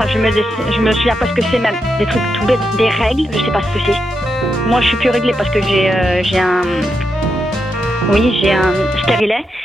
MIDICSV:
0, 0, Header, 1, 7, 480
1, 0, Start_track
1, 0, Key_signature, -2, "minor"
1, 0, Tempo, 300451
1, 30, Time_signature, 4, 2, 24, 8
1, 14701, End_track
2, 0, Start_track
2, 0, Title_t, "Alto saxophone"
2, 0, Program_c, 0, 65
2, 6, Note_on_c, 0, 72, 66
2, 321, Note_off_c, 0, 72, 0
2, 337, Note_on_c, 0, 70, 69
2, 778, Note_on_c, 0, 69, 67
2, 802, Note_off_c, 0, 70, 0
2, 975, Note_on_c, 0, 70, 75
2, 999, Note_off_c, 0, 69, 0
2, 1299, Note_on_c, 0, 69, 58
2, 1323, Note_off_c, 0, 70, 0
2, 1462, Note_off_c, 0, 69, 0
2, 1471, Note_on_c, 0, 70, 66
2, 1919, Note_off_c, 0, 70, 0
2, 1960, Note_on_c, 0, 74, 68
2, 2094, Note_off_c, 0, 74, 0
2, 2267, Note_on_c, 0, 76, 69
2, 2709, Note_off_c, 0, 76, 0
2, 2751, Note_on_c, 0, 77, 76
2, 2828, Note_off_c, 0, 77, 0
2, 2902, Note_on_c, 0, 76, 74
2, 3355, Note_off_c, 0, 76, 0
2, 3363, Note_on_c, 0, 77, 82
2, 3848, Note_on_c, 0, 79, 79
2, 3872, Note_off_c, 0, 77, 0
2, 4142, Note_off_c, 0, 79, 0
2, 4151, Note_on_c, 0, 79, 75
2, 4776, Note_off_c, 0, 79, 0
2, 5337, Note_on_c, 0, 74, 69
2, 5800, Note_on_c, 0, 77, 65
2, 5824, Note_off_c, 0, 74, 0
2, 6101, Note_off_c, 0, 77, 0
2, 6157, Note_on_c, 0, 77, 71
2, 6570, Note_off_c, 0, 77, 0
2, 6580, Note_on_c, 0, 74, 66
2, 6746, Note_off_c, 0, 74, 0
2, 6756, Note_on_c, 0, 72, 72
2, 7236, Note_on_c, 0, 70, 72
2, 7260, Note_off_c, 0, 72, 0
2, 7701, Note_off_c, 0, 70, 0
2, 7710, Note_on_c, 0, 70, 73
2, 7989, Note_off_c, 0, 70, 0
2, 7998, Note_on_c, 0, 74, 72
2, 8490, Note_on_c, 0, 72, 72
2, 8514, Note_off_c, 0, 74, 0
2, 8680, Note_on_c, 0, 74, 78
2, 8704, Note_off_c, 0, 72, 0
2, 8951, Note_off_c, 0, 74, 0
2, 8960, Note_on_c, 0, 79, 64
2, 9415, Note_off_c, 0, 79, 0
2, 10098, Note_on_c, 0, 70, 57
2, 10582, Note_on_c, 0, 72, 64
2, 10606, Note_off_c, 0, 70, 0
2, 10872, Note_off_c, 0, 72, 0
2, 10882, Note_on_c, 0, 74, 65
2, 11370, Note_on_c, 0, 75, 75
2, 11394, Note_off_c, 0, 74, 0
2, 12019, Note_on_c, 0, 72, 70
2, 12043, Note_off_c, 0, 75, 0
2, 12328, Note_off_c, 0, 72, 0
2, 12352, Note_on_c, 0, 70, 74
2, 13238, Note_off_c, 0, 70, 0
2, 13475, Note_on_c, 0, 72, 79
2, 13745, Note_on_c, 0, 74, 81
2, 13769, Note_off_c, 0, 72, 0
2, 14415, Note_off_c, 0, 74, 0
2, 14438, Note_on_c, 0, 77, 84
2, 14701, Note_off_c, 0, 77, 0
2, 14701, End_track
3, 0, Start_track
3, 0, Title_t, "Tenor saxophone"
3, 0, Program_c, 1, 66
3, 69, Note_on_c, 1, 60, 85
3, 353, Note_off_c, 1, 60, 0
3, 398, Note_on_c, 1, 58, 77
3, 897, Note_on_c, 1, 57, 72
3, 921, Note_off_c, 1, 58, 0
3, 1061, Note_on_c, 1, 58, 86
3, 1085, Note_off_c, 1, 57, 0
3, 1353, Note_on_c, 1, 57, 65
3, 1377, Note_off_c, 1, 58, 0
3, 1502, Note_off_c, 1, 57, 0
3, 1537, Note_on_c, 1, 58, 79
3, 1954, Note_off_c, 1, 58, 0
3, 1995, Note_on_c, 1, 62, 83
3, 2122, Note_off_c, 1, 62, 0
3, 2314, Note_on_c, 1, 64, 76
3, 2735, Note_off_c, 1, 64, 0
3, 2772, Note_on_c, 1, 65, 73
3, 2844, Note_off_c, 1, 65, 0
3, 2944, Note_on_c, 1, 64, 85
3, 3377, Note_off_c, 1, 64, 0
3, 3456, Note_on_c, 1, 65, 103
3, 3916, Note_on_c, 1, 67, 86
3, 3940, Note_off_c, 1, 65, 0
3, 4193, Note_off_c, 1, 67, 0
3, 4202, Note_on_c, 1, 67, 86
3, 4804, Note_off_c, 1, 67, 0
3, 5382, Note_on_c, 1, 62, 78
3, 5865, Note_on_c, 1, 65, 87
3, 5889, Note_off_c, 1, 62, 0
3, 6134, Note_off_c, 1, 65, 0
3, 6144, Note_on_c, 1, 65, 84
3, 6570, Note_off_c, 1, 65, 0
3, 6644, Note_on_c, 1, 62, 74
3, 6780, Note_off_c, 1, 62, 0
3, 6804, Note_on_c, 1, 60, 83
3, 7283, Note_on_c, 1, 58, 76
3, 7307, Note_off_c, 1, 60, 0
3, 7741, Note_off_c, 1, 58, 0
3, 7750, Note_on_c, 1, 58, 76
3, 8016, Note_off_c, 1, 58, 0
3, 8071, Note_on_c, 1, 62, 73
3, 8533, Note_on_c, 1, 60, 73
3, 8557, Note_off_c, 1, 62, 0
3, 8709, Note_on_c, 1, 62, 84
3, 8733, Note_off_c, 1, 60, 0
3, 8996, Note_off_c, 1, 62, 0
3, 9026, Note_on_c, 1, 67, 74
3, 9450, Note_off_c, 1, 67, 0
3, 10157, Note_on_c, 1, 58, 66
3, 10627, Note_on_c, 1, 60, 81
3, 10651, Note_off_c, 1, 58, 0
3, 10905, Note_off_c, 1, 60, 0
3, 10915, Note_on_c, 1, 62, 74
3, 11410, Note_on_c, 1, 63, 91
3, 11434, Note_off_c, 1, 62, 0
3, 12050, Note_on_c, 1, 60, 74
3, 12074, Note_off_c, 1, 63, 0
3, 12343, Note_off_c, 1, 60, 0
3, 12362, Note_on_c, 1, 58, 77
3, 13243, Note_off_c, 1, 58, 0
3, 13520, Note_on_c, 1, 60, 88
3, 13810, Note_on_c, 1, 62, 94
3, 13834, Note_off_c, 1, 60, 0
3, 14448, Note_off_c, 1, 62, 0
3, 14493, Note_on_c, 1, 65, 103
3, 14701, Note_off_c, 1, 65, 0
3, 14701, End_track
4, 0, Start_track
4, 0, Title_t, "Grand piano"
4, 0, Program_c, 2, 0
4, 1309, Note_on_c, 2, 52, 64
4, 1315, Note_on_c, 2, 60, 61
4, 1316, Note_on_c, 2, 58, 57
4, 1322, Note_on_c, 2, 67, 69
4, 1462, Note_off_c, 2, 52, 0
4, 1465, Note_off_c, 2, 60, 0
4, 1466, Note_off_c, 2, 58, 0
4, 1469, Note_off_c, 2, 67, 0
4, 3395, Note_on_c, 2, 60, 45
4, 3398, Note_on_c, 2, 57, 40
4, 3400, Note_on_c, 2, 53, 45
4, 3406, Note_on_c, 2, 65, 55
4, 3876, Note_off_c, 2, 60, 0
4, 3878, Note_off_c, 2, 57, 0
4, 3879, Note_off_c, 2, 53, 0
4, 3882, Note_off_c, 2, 65, 0
4, 5307, Note_on_c, 2, 57, 48
4, 5309, Note_on_c, 2, 50, 57
4, 5313, Note_on_c, 2, 60, 47
4, 5315, Note_on_c, 2, 66, 55
4, 5585, Note_off_c, 2, 57, 0
4, 5586, Note_off_c, 2, 50, 0
4, 5587, Note_off_c, 2, 60, 0
4, 5589, Note_off_c, 2, 66, 0
4, 7048, Note_on_c, 2, 50, 61
4, 7058, Note_on_c, 2, 55, 64
4, 7058, Note_on_c, 2, 58, 64
4, 7063, Note_on_c, 2, 65, 85
4, 7676, Note_off_c, 2, 50, 0
4, 7681, Note_off_c, 2, 55, 0
4, 7681, Note_off_c, 2, 58, 0
4, 7684, Note_off_c, 2, 65, 0
4, 9159, Note_on_c, 2, 50, 57
4, 9159, Note_on_c, 2, 55, 51
4, 9165, Note_on_c, 2, 58, 50
4, 9167, Note_on_c, 2, 65, 65
4, 9638, Note_off_c, 2, 50, 0
4, 9638, Note_off_c, 2, 55, 0
4, 9641, Note_off_c, 2, 58, 0
4, 9642, Note_off_c, 2, 65, 0
4, 11538, Note_on_c, 2, 51, 62
4, 11541, Note_on_c, 2, 56, 54
4, 11543, Note_on_c, 2, 53, 50
4, 11543, Note_on_c, 2, 65, 70
4, 11552, Note_on_c, 2, 60, 57
4, 11818, Note_off_c, 2, 51, 0
4, 11819, Note_off_c, 2, 56, 0
4, 11820, Note_off_c, 2, 53, 0
4, 11820, Note_off_c, 2, 65, 0
4, 11825, Note_off_c, 2, 60, 0
4, 12798, Note_on_c, 2, 56, 65
4, 12800, Note_on_c, 2, 50, 77
4, 12803, Note_on_c, 2, 53, 61
4, 12807, Note_on_c, 2, 65, 80
4, 12810, Note_on_c, 2, 58, 65
4, 13427, Note_off_c, 2, 56, 0
4, 13428, Note_off_c, 2, 50, 0
4, 13430, Note_off_c, 2, 53, 0
4, 13431, Note_off_c, 2, 65, 0
4, 13433, Note_off_c, 2, 58, 0
4, 13464, Note_on_c, 2, 51, 53
4, 13468, Note_on_c, 2, 62, 53
4, 13469, Note_on_c, 2, 55, 51
4, 13472, Note_on_c, 2, 58, 52
4, 13478, Note_on_c, 2, 65, 64
4, 13739, Note_off_c, 2, 51, 0
4, 13741, Note_off_c, 2, 62, 0
4, 13742, Note_off_c, 2, 55, 0
4, 13743, Note_off_c, 2, 58, 0
4, 13746, Note_off_c, 2, 65, 0
4, 14701, End_track
5, 0, Start_track
5, 0, Title_t, "Upright bass"
5, 0, Program_c, 3, 32
5, 8, Note_on_c, 3, 31, 88
5, 466, Note_off_c, 3, 31, 0
5, 492, Note_on_c, 3, 43, 65
5, 948, Note_off_c, 3, 43, 0
5, 977, Note_on_c, 3, 36, 77
5, 1713, Note_off_c, 3, 36, 0
5, 1763, Note_on_c, 3, 40, 63
5, 1934, Note_off_c, 3, 40, 0
5, 1942, Note_on_c, 3, 41, 88
5, 2395, Note_off_c, 3, 41, 0
5, 2417, Note_on_c, 3, 48, 60
5, 2872, Note_off_c, 3, 48, 0
5, 2902, Note_on_c, 3, 36, 83
5, 3355, Note_off_c, 3, 36, 0
5, 3386, Note_on_c, 3, 32, 71
5, 3838, Note_off_c, 3, 32, 0
5, 3859, Note_on_c, 3, 33, 80
5, 4780, Note_off_c, 3, 33, 0
5, 4825, Note_on_c, 3, 38, 82
5, 5743, Note_off_c, 3, 38, 0
5, 5790, Note_on_c, 3, 31, 80
5, 6706, Note_off_c, 3, 31, 0
5, 6739, Note_on_c, 3, 34, 81
5, 7660, Note_off_c, 3, 34, 0
5, 7699, Note_on_c, 3, 38, 89
5, 8620, Note_off_c, 3, 38, 0
5, 8667, Note_on_c, 3, 34, 72
5, 9583, Note_off_c, 3, 34, 0
5, 9621, Note_on_c, 3, 43, 75
5, 10094, Note_off_c, 3, 43, 0
5, 10103, Note_on_c, 3, 39, 73
5, 10390, Note_off_c, 3, 39, 0
5, 10584, Note_on_c, 3, 38, 72
5, 11038, Note_off_c, 3, 38, 0
5, 11048, Note_on_c, 3, 34, 87
5, 11526, Note_off_c, 3, 34, 0
5, 11539, Note_on_c, 3, 29, 75
5, 12011, Note_off_c, 3, 29, 0
5, 12024, Note_on_c, 3, 32, 79
5, 12488, Note_off_c, 3, 32, 0
5, 12497, Note_on_c, 3, 34, 77
5, 12969, Note_off_c, 3, 34, 0
5, 12985, Note_on_c, 3, 38, 85
5, 13269, Note_off_c, 3, 38, 0
5, 13467, Note_on_c, 3, 39, 81
5, 13919, Note_off_c, 3, 39, 0
5, 13928, Note_on_c, 3, 36, 79
5, 14404, Note_off_c, 3, 36, 0
5, 14432, Note_on_c, 3, 34, 76
5, 14701, Note_off_c, 3, 34, 0
5, 14701, End_track
6, 0, Start_track
6, 0, Title_t, "Muted upright bass strokes"
6, 10406, Note_on_c, 9, 29, 37
6, 10565, Note_off_c, 9, 29, 0
6, 13280, Note_on_c, 9, 29, 39
6, 13439, Note_off_c, 9, 29, 0
6, 14701, End_track
7, 0, Start_track
7, 0, Title_t, "Drums"
7, 16, Note_on_c, 9, 46, 44
7, 17, Note_on_c, 9, 36, 32
7, 176, Note_off_c, 9, 46, 0
7, 177, Note_off_c, 9, 36, 0
7, 505, Note_on_c, 9, 42, 47
7, 665, Note_off_c, 9, 42, 0
7, 807, Note_on_c, 9, 46, 32
7, 967, Note_off_c, 9, 46, 0
7, 985, Note_on_c, 9, 46, 42
7, 987, Note_on_c, 9, 36, 28
7, 1145, Note_off_c, 9, 46, 0
7, 1146, Note_off_c, 9, 36, 0
7, 1464, Note_on_c, 9, 42, 54
7, 1467, Note_on_c, 9, 37, 56
7, 1624, Note_off_c, 9, 42, 0
7, 1627, Note_off_c, 9, 37, 0
7, 1768, Note_on_c, 9, 46, 35
7, 1928, Note_off_c, 9, 46, 0
7, 1949, Note_on_c, 9, 36, 34
7, 1953, Note_on_c, 9, 46, 41
7, 2109, Note_off_c, 9, 36, 0
7, 2113, Note_off_c, 9, 46, 0
7, 2250, Note_on_c, 9, 51, 61
7, 2253, Note_on_c, 9, 38, 67
7, 2410, Note_off_c, 9, 51, 0
7, 2413, Note_off_c, 9, 38, 0
7, 2902, Note_on_c, 9, 46, 40
7, 2907, Note_on_c, 9, 36, 30
7, 3062, Note_off_c, 9, 46, 0
7, 3067, Note_off_c, 9, 36, 0
7, 3372, Note_on_c, 9, 42, 51
7, 3376, Note_on_c, 9, 37, 56
7, 3532, Note_off_c, 9, 42, 0
7, 3535, Note_off_c, 9, 37, 0
7, 3855, Note_on_c, 9, 46, 42
7, 3862, Note_on_c, 9, 36, 34
7, 4014, Note_off_c, 9, 46, 0
7, 4022, Note_off_c, 9, 36, 0
7, 4157, Note_on_c, 9, 38, 42
7, 4317, Note_off_c, 9, 38, 0
7, 4339, Note_on_c, 9, 42, 45
7, 4498, Note_off_c, 9, 42, 0
7, 4640, Note_on_c, 9, 46, 34
7, 4800, Note_off_c, 9, 46, 0
7, 4830, Note_on_c, 9, 36, 31
7, 4837, Note_on_c, 9, 46, 40
7, 4990, Note_off_c, 9, 36, 0
7, 4997, Note_off_c, 9, 46, 0
7, 5311, Note_on_c, 9, 42, 50
7, 5314, Note_on_c, 9, 37, 58
7, 5314, Note_on_c, 9, 38, 33
7, 5471, Note_off_c, 9, 42, 0
7, 5474, Note_off_c, 9, 37, 0
7, 5474, Note_off_c, 9, 38, 0
7, 5610, Note_on_c, 9, 36, 45
7, 5770, Note_off_c, 9, 36, 0
7, 5791, Note_on_c, 9, 36, 31
7, 5792, Note_on_c, 9, 46, 43
7, 5951, Note_off_c, 9, 36, 0
7, 5951, Note_off_c, 9, 46, 0
7, 6264, Note_on_c, 9, 42, 53
7, 6424, Note_off_c, 9, 42, 0
7, 6557, Note_on_c, 9, 46, 37
7, 6716, Note_off_c, 9, 46, 0
7, 6746, Note_on_c, 9, 46, 40
7, 6747, Note_on_c, 9, 36, 28
7, 6906, Note_off_c, 9, 46, 0
7, 6907, Note_off_c, 9, 36, 0
7, 7234, Note_on_c, 9, 42, 47
7, 7237, Note_on_c, 9, 37, 52
7, 7394, Note_off_c, 9, 42, 0
7, 7397, Note_off_c, 9, 37, 0
7, 7542, Note_on_c, 9, 46, 35
7, 7702, Note_off_c, 9, 46, 0
7, 7713, Note_on_c, 9, 36, 34
7, 7714, Note_on_c, 9, 46, 43
7, 7873, Note_off_c, 9, 36, 0
7, 7873, Note_off_c, 9, 46, 0
7, 8198, Note_on_c, 9, 42, 49
7, 8358, Note_off_c, 9, 42, 0
7, 8512, Note_on_c, 9, 46, 38
7, 8672, Note_off_c, 9, 46, 0
7, 8680, Note_on_c, 9, 36, 31
7, 8693, Note_on_c, 9, 46, 40
7, 8840, Note_off_c, 9, 36, 0
7, 8853, Note_off_c, 9, 46, 0
7, 8983, Note_on_c, 9, 51, 55
7, 8987, Note_on_c, 9, 38, 70
7, 9143, Note_off_c, 9, 51, 0
7, 9146, Note_off_c, 9, 38, 0
7, 9460, Note_on_c, 9, 48, 61
7, 9620, Note_off_c, 9, 48, 0
7, 9631, Note_on_c, 9, 36, 77
7, 9638, Note_on_c, 9, 49, 69
7, 9790, Note_off_c, 9, 36, 0
7, 9798, Note_off_c, 9, 49, 0
7, 9945, Note_on_c, 9, 38, 44
7, 10105, Note_off_c, 9, 38, 0
7, 10112, Note_on_c, 9, 36, 21
7, 10112, Note_on_c, 9, 44, 49
7, 10112, Note_on_c, 9, 51, 59
7, 10115, Note_on_c, 9, 38, 61
7, 10271, Note_off_c, 9, 44, 0
7, 10271, Note_off_c, 9, 51, 0
7, 10272, Note_off_c, 9, 36, 0
7, 10274, Note_off_c, 9, 38, 0
7, 10588, Note_on_c, 9, 36, 19
7, 10588, Note_on_c, 9, 51, 55
7, 10748, Note_off_c, 9, 36, 0
7, 10748, Note_off_c, 9, 51, 0
7, 10894, Note_on_c, 9, 51, 59
7, 10897, Note_on_c, 9, 38, 77
7, 11053, Note_off_c, 9, 51, 0
7, 11056, Note_off_c, 9, 38, 0
7, 11065, Note_on_c, 9, 44, 49
7, 11225, Note_off_c, 9, 44, 0
7, 11541, Note_on_c, 9, 51, 51
7, 11544, Note_on_c, 9, 36, 25
7, 11700, Note_off_c, 9, 51, 0
7, 11704, Note_off_c, 9, 36, 0
7, 12019, Note_on_c, 9, 44, 62
7, 12019, Note_on_c, 9, 51, 62
7, 12022, Note_on_c, 9, 38, 62
7, 12025, Note_on_c, 9, 36, 17
7, 12178, Note_off_c, 9, 44, 0
7, 12178, Note_off_c, 9, 51, 0
7, 12182, Note_off_c, 9, 38, 0
7, 12185, Note_off_c, 9, 36, 0
7, 12332, Note_on_c, 9, 51, 39
7, 12491, Note_off_c, 9, 51, 0
7, 12506, Note_on_c, 9, 51, 60
7, 12507, Note_on_c, 9, 36, 23
7, 12665, Note_off_c, 9, 51, 0
7, 12667, Note_off_c, 9, 36, 0
7, 12982, Note_on_c, 9, 44, 52
7, 12982, Note_on_c, 9, 51, 54
7, 12985, Note_on_c, 9, 38, 63
7, 12989, Note_on_c, 9, 36, 24
7, 13142, Note_off_c, 9, 44, 0
7, 13142, Note_off_c, 9, 51, 0
7, 13145, Note_off_c, 9, 38, 0
7, 13149, Note_off_c, 9, 36, 0
7, 13475, Note_on_c, 9, 36, 24
7, 13482, Note_on_c, 9, 51, 55
7, 13635, Note_off_c, 9, 36, 0
7, 13642, Note_off_c, 9, 51, 0
7, 13778, Note_on_c, 9, 36, 70
7, 13789, Note_on_c, 9, 51, 72
7, 13938, Note_off_c, 9, 36, 0
7, 13949, Note_off_c, 9, 51, 0
7, 13963, Note_on_c, 9, 44, 48
7, 14123, Note_off_c, 9, 44, 0
7, 14247, Note_on_c, 9, 51, 45
7, 14407, Note_off_c, 9, 51, 0
7, 14431, Note_on_c, 9, 36, 20
7, 14434, Note_on_c, 9, 51, 55
7, 14591, Note_off_c, 9, 36, 0
7, 14594, Note_off_c, 9, 51, 0
7, 14701, End_track
0, 0, End_of_file